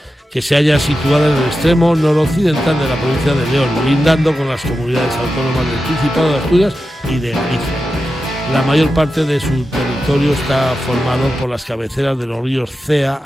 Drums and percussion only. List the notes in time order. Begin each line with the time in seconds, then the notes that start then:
0.74 kick, open hi-hat, shaker
1.05 open hi-hat, shaker
1.35 snare, open hi-hat, shaker
1.64 kick, open hi-hat, shaker
1.95 open hi-hat, shaker
2.25 kick, open hi-hat, shaker
2.42 shaker
2.55 snare, open hi-hat, shaker
2.84 kick, open hi-hat, shaker
3.01 snare, shaker
3.14 kick, open hi-hat, shaker
3.44 open hi-hat, shaker
3.61 snare
3.75 snare, open hi-hat, shaker
4.04 kick, crash, shaker
4.35 shaker
4.65 kick, open hi-hat, shaker
4.80 shaker
4.94 snare, open hi-hat, shaker
5.25 kick, open hi-hat, shaker
5.41 shaker
5.55 kick, crash, shaker
5.85 open hi-hat, shaker
6.13 snare, open hi-hat, shaker
6.44 kick, open hi-hat, shaker
6.74 open hi-hat, shaker
7.04 kick, open hi-hat, shaker
7.21 shaker
7.34 snare, open hi-hat, shaker
7.63 kick, open hi-hat, shaker
7.80 snare
7.93 kick, open hi-hat, shaker
8.23 open hi-hat, shaker
8.38 shaker
8.53 snare, open hi-hat, shaker
8.83 kick, open hi-hat, shaker
8.98 shaker
9.12 open hi-hat, shaker
9.43 kick, open hi-hat, shaker
9.59 shaker
9.73 snare, open hi-hat, shaker
10.02 kick, open hi-hat, shaker
10.17 shaker
10.32 kick, crash, shaker
10.47 shaker
10.62 open hi-hat, shaker
10.77 shaker
10.92 snare, open hi-hat, shaker
11.07 shaker
11.22 kick, open hi-hat, shaker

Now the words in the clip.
que se halla situada en el extremo noroccidental de la provincia de León, lindando con las comunidades autónomas del Principado de Asturias y de Galicia. La mayor parte de su territorio está formado por las cabeceras de los ríos Cea,